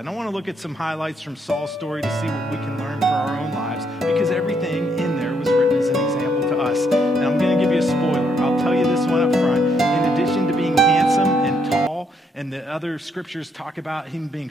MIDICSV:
0, 0, Header, 1, 2, 480
1, 0, Start_track
1, 0, Key_signature, 3, "major"
1, 0, Tempo, 1096892
1, 881, Time_signature, 4, 2, 24, 8
1, 881, Tempo, 995025
1, 1841, Tempo, 966184
1, 5749, End_track
2, 0, Start_track
2, 0, Title_t, "Nylon-string guitar"
2, 0, Program_c, 0, 24
2, 0, Note_on_c, 0, 45, 56
2, 0, Note_on_c, 0, 57, 42
2, 0, Note_on_c, 0, 60, 41
2, 0, Note_on_c, 0, 69, 62
2, 395, Note_off_c, 0, 69, 0
2, 654, Note_on_c, 0, 74, 68
2, 854, Note_off_c, 0, 45, 0
2, 859, Note_off_c, 0, 57, 0
2, 862, Note_off_c, 0, 60, 0
2, 873, Note_off_c, 0, 74, 0
2, 888, Note_on_c, 0, 45, 74
2, 889, Note_on_c, 0, 76, 76
2, 1009, Note_on_c, 0, 61, 58
2, 1126, Note_on_c, 0, 69, 62
2, 1247, Note_off_c, 0, 61, 0
2, 1253, Note_on_c, 0, 61, 54
2, 1347, Note_off_c, 0, 76, 0
2, 1362, Note_on_c, 0, 57, 59
2, 1365, Note_on_c, 0, 78, 94
2, 1482, Note_off_c, 0, 61, 0
2, 1488, Note_on_c, 0, 61, 63
2, 1604, Note_off_c, 0, 57, 0
2, 1610, Note_on_c, 0, 57, 55
2, 1718, Note_off_c, 0, 61, 0
2, 1724, Note_on_c, 0, 61, 50
2, 1823, Note_off_c, 0, 78, 0
2, 1826, Note_off_c, 0, 45, 0
2, 1844, Note_off_c, 0, 69, 0
2, 1845, Note_on_c, 0, 52, 60
2, 1845, Note_on_c, 0, 76, 98
2, 1966, Note_off_c, 0, 61, 0
2, 1972, Note_on_c, 0, 61, 58
2, 2082, Note_on_c, 0, 69, 61
2, 2193, Note_off_c, 0, 61, 0
2, 2199, Note_on_c, 0, 61, 59
2, 2319, Note_off_c, 0, 57, 0
2, 2325, Note_on_c, 0, 57, 63
2, 2434, Note_off_c, 0, 61, 0
2, 2440, Note_on_c, 0, 61, 55
2, 2542, Note_off_c, 0, 76, 0
2, 2558, Note_off_c, 0, 57, 0
2, 2563, Note_off_c, 0, 52, 0
2, 2564, Note_on_c, 0, 57, 58
2, 2566, Note_on_c, 0, 71, 80
2, 2680, Note_off_c, 0, 61, 0
2, 2686, Note_on_c, 0, 61, 59
2, 2797, Note_off_c, 0, 71, 0
2, 2801, Note_off_c, 0, 57, 0
2, 2803, Note_on_c, 0, 50, 76
2, 2804, Note_off_c, 0, 69, 0
2, 2806, Note_off_c, 0, 61, 0
2, 2806, Note_on_c, 0, 73, 86
2, 2930, Note_on_c, 0, 71, 66
2, 3041, Note_on_c, 0, 66, 70
2, 3154, Note_off_c, 0, 71, 0
2, 3160, Note_on_c, 0, 71, 60
2, 3269, Note_off_c, 0, 73, 0
2, 3286, Note_on_c, 0, 59, 65
2, 3289, Note_on_c, 0, 74, 93
2, 3400, Note_off_c, 0, 71, 0
2, 3406, Note_on_c, 0, 71, 73
2, 3525, Note_on_c, 0, 54, 70
2, 3641, Note_off_c, 0, 71, 0
2, 3647, Note_on_c, 0, 71, 65
2, 3745, Note_off_c, 0, 50, 0
2, 3763, Note_off_c, 0, 66, 0
2, 3767, Note_on_c, 0, 50, 72
2, 3895, Note_on_c, 0, 66, 71
2, 4004, Note_off_c, 0, 59, 0
2, 4012, Note_on_c, 0, 59, 66
2, 4122, Note_off_c, 0, 71, 0
2, 4128, Note_on_c, 0, 71, 71
2, 4224, Note_off_c, 0, 74, 0
2, 4238, Note_off_c, 0, 59, 0
2, 4242, Note_off_c, 0, 54, 0
2, 4244, Note_on_c, 0, 59, 73
2, 4359, Note_off_c, 0, 71, 0
2, 4365, Note_on_c, 0, 71, 73
2, 4486, Note_on_c, 0, 54, 67
2, 4488, Note_on_c, 0, 76, 108
2, 4594, Note_off_c, 0, 71, 0
2, 4600, Note_on_c, 0, 71, 73
2, 4602, Note_off_c, 0, 66, 0
2, 4697, Note_off_c, 0, 50, 0
2, 4710, Note_off_c, 0, 76, 0
2, 4716, Note_off_c, 0, 59, 0
2, 4717, Note_off_c, 0, 71, 0
2, 4717, Note_on_c, 0, 77, 103
2, 4720, Note_off_c, 0, 54, 0
2, 4720, Note_on_c, 0, 50, 98
2, 4840, Note_on_c, 0, 59, 71
2, 4958, Note_on_c, 0, 69, 79
2, 5077, Note_off_c, 0, 59, 0
2, 5083, Note_on_c, 0, 59, 65
2, 5178, Note_off_c, 0, 77, 0
2, 5203, Note_on_c, 0, 57, 70
2, 5204, Note_on_c, 0, 79, 118
2, 5312, Note_off_c, 0, 59, 0
2, 5318, Note_on_c, 0, 59, 76
2, 5435, Note_off_c, 0, 57, 0
2, 5441, Note_on_c, 0, 57, 73
2, 5544, Note_off_c, 0, 59, 0
2, 5550, Note_on_c, 0, 59, 63
2, 5660, Note_off_c, 0, 50, 0
2, 5662, Note_off_c, 0, 79, 0
2, 5672, Note_on_c, 0, 77, 112
2, 5676, Note_on_c, 0, 50, 82
2, 5679, Note_off_c, 0, 69, 0
2, 5749, Note_off_c, 0, 50, 0
2, 5749, Note_off_c, 0, 57, 0
2, 5749, Note_off_c, 0, 59, 0
2, 5749, Note_off_c, 0, 77, 0
2, 5749, End_track
0, 0, End_of_file